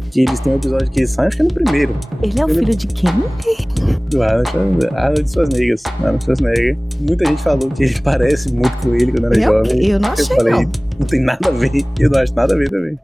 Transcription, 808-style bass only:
0.27 0.96 A#1 loud
0.97 1.48 A#1 loud
1.50 2.01 A#1 loud
2.20 2.88 A#1 loud
2.89 3.40 A#1 loud
3.59 3.75 A#1 medium
3.77 4.28 A#1 loud
4.29 4.80 A#1 loud
4.99 5.67 A#1 medium
5.86 6.54 A#1 loud
6.56 7.07 A#1 loud
7.08 7.59 A#1 loud
7.78 8.46 A#1 loud
8.47 8.81 G#1 loud
8.82 9.33 A#1 loud
9.34 9.86 A#1 loud
9.87 10.38 A#1 loud
10.57 11.25 A#1 loud
11.44 12.13 A#1 loud
12.14 12.65 A#1 loud

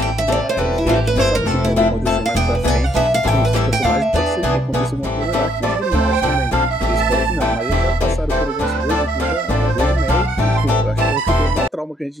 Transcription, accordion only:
5.20 5.59 E5 medium
5.62 5.80 D5 medium
5.81 6.20 C5 medium
6.12 6.50 G5 loud
6.52 6.69 F5 medium
6.69 7.08 E5 medium
6.99 7.38 A5 loud
7.40 7.58 G5 medium
7.59 7.98 E5 medium
8.30 8.47 C5 medium
8.47 8.59 A4 medium
8.61 8.78 B4 medium
8.78 8.90 C5 medium
8.89 9.06 D5 medium
9.06 9.19 E5 medium
9.20 9.37 F5 medium
9.36 9.48 E5 medium
9.49 9.66 D5 medium
9.66 9.78 C5 medium
9.78 9.96 D5 medium
9.96 10.08 E5 medium
10.09 10.26 F5 medium
10.27 10.38 F#5 medium
10.40 10.57 G5 medium
10.57 10.64 C6 medium
10.99 11.16 A5 medium
11.16 11.28 B5 loud
11.28 11.45 C6 medium
11.44 11.57 B5 medium
11.58 11.68 A5 medium

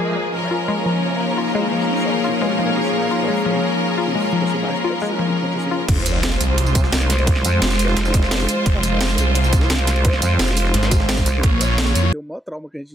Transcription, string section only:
0.00 0.30 F3 medium
0.00 0.31 A#3 medium
0.00 0.30 G#4 medium
0.34 5.85 F3 medium
0.34 5.85 C#4 medium
0.34 5.84 A#4 medium
5.88 11.39 F4 medium
11.43 12.13 A#3 medium
11.43 12.13 F4 medium
11.43 12.13 C#5 loud

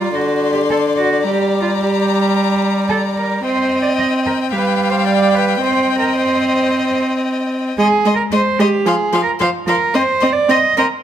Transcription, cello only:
0.00 0.16 F4 medium
0.15 0.52 F#4 medium
0.53 0.60 G4 medium
0.70 0.78 A4 medium
0.97 1.24 F#4 medium
1.25 1.61 G4 medium
1.62 1.69 F4 medium
1.80 2.61 G4 medium
2.89 2.97 A4 medium
3.17 3.44 A#4 medium
3.45 3.80 C5 medium
3.82 3.89 D5 medium
3.99 4.07 D#5 medium
4.26 4.34 A#4 medium
4.53 4.91 B4 medium
4.90 5.06 C5 medium
5.07 5.36 D5 medium
5.35 5.61 B4 medium
5.62 5.97 C5 medium
5.99 6.15 A#4 medium
6.16 6.95 C5 medium
7.78 8.12 G#4 loud
8.15 8.22 A#4 medium
8.33 8.61 C5 medium
8.59 8.88 G4 medium
8.86 9.22 G#4 medium
9.23 9.30 A#4 medium
9.41 9.49 C5 loud
9.67 9.96 A#4 loud
9.95 10.34 C5 loud
10.32 10.51 D5 loud
10.50 10.77 D#5 loud
10.78 10.86 A#4 loud

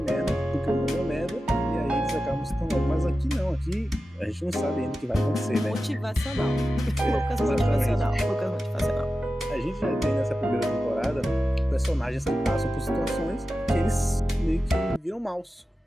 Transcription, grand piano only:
0.00 0.27 G#4 medium
0.08 0.26 G#3 medium
0.08 0.26 C4 medium
0.08 0.26 C#4 medium
0.08 0.27 F4 medium
0.08 0.28 D#5 medium
0.27 0.68 F4 medium
0.27 0.67 G#4 medium
0.27 0.68 C#5 medium
0.68 1.45 G#3 medium
0.68 1.45 A#3 medium
0.68 1.46 C#4 medium
0.68 1.46 F4 medium
0.68 1.87 G#4 soft
0.68 1.48 C#5 medium
0.68 1.25 F5 medium
1.48 2.43 G#3 medium
1.48 2.44 A#3 soft
1.48 2.44 C#4 soft
1.48 2.44 F4 medium
1.48 1.90 C#5 medium
1.48 2.68 F5 medium
1.48 1.91 A#5 loud
1.90 3.09 C5 medium
1.90 3.09 C#5 medium
1.90 3.08 G#5 loud
2.71 3.08 G#3 medium
2.71 3.08 C4 medium
2.71 3.08 C#4 medium
2.71 3.09 F4 medium
4.54 4.91 G#3 medium
4.54 4.91 C4 medium
4.54 4.91 D#4 medium
4.54 4.92 G4 medium
5.15 6.09 G#3 medium
5.15 6.09 C4 medium
5.15 6.09 D#4 medium
5.15 6.09 F4 medium
6.37 6.74 G#3 medium
6.37 6.74 B3 medium
6.37 6.74 D#4 medium
6.37 6.75 F4 medium
6.99 7.60 B4 medium
6.99 7.61 G5 loud
7.39 8.16 G#3 medium
7.39 8.16 B3 medium
7.39 8.16 D#4 medium
7.39 7.61 G#4 medium
7.60 8.21 G#4 medium
7.60 8.21 B4 medium
7.60 7.98 F5 loud
8.01 8.19 F5 medium
8.21 8.82 G#4 medium
8.21 8.81 B4 medium
8.21 8.77 D#5 medium
8.81 10.00 G#4 medium
8.81 9.21 B4 medium
8.81 9.19 D#5 medium
9.22 9.40 B4 medium
9.42 9.84 B4 medium
9.82 10.00 G#3 medium
9.82 10.01 B3 medium
9.82 10.01 D#4 medium
9.82 10.01 F4 medium
9.82 9.87 C#5 medium
10.03 10.64 G#4 medium
10.03 10.64 B4 medium
10.03 10.45 D#5 medium
10.43 11.21 G#3 medium
10.43 11.21 B3 medium
10.43 11.21 D#4 medium
10.43 11.22 F4 medium
10.43 10.62 F5 medium
10.63 11.22 G#4 medium
10.63 11.22 B4 medium
10.63 11.26 D#5 medium
11.24 12.26 E4 medium
11.24 12.25 A#4 soft
11.24 11.82 C#5 medium
12.26 12.45 A#3 medium
12.26 12.45 C#4 medium
12.26 12.45 E4 medium
12.26 12.46 G4 medium
12.26 12.47 A#4 medium
12.46 12.87 E4 medium
12.46 12.87 G4 medium
12.46 12.85 C5 medium
12.87 13.65 A#3 medium
12.87 13.65 C#4 medium
12.87 13.65 E4 medium
12.87 13.66 G4 medium
12.87 13.04 C#5 medium
13.03 13.08 B4 medium
13.08 13.18 C5 medium
13.50 13.68 C#5 medium
13.68 14.63 G#3 medium
13.68 14.63 C4 soft
13.68 14.63 D#4 soft
13.68 14.88 G#4 medium
13.68 14.88 C5 medium
13.68 14.27 F5 medium
13.68 14.64 G5 medium
14.71 14.92 G4 medium
14.71 14.96 A#4 medium
14.71 14.96 E5 loud
14.91 14.96 A#3 medium
14.91 14.96 C#4 medium
14.91 14.96 E4 medium

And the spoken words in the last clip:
merda, porque o mundo é uma merda, e aí eles acabam se tornando. Mas aqui não, aqui a gente não sabe ainda o que vai acontecer, né? Motivacional. É, Lucas exatamente. motivacional. Lucas motivacional. A gente já tem nessa primeira temporada personagens que passam por situações que eles meio que viram maus,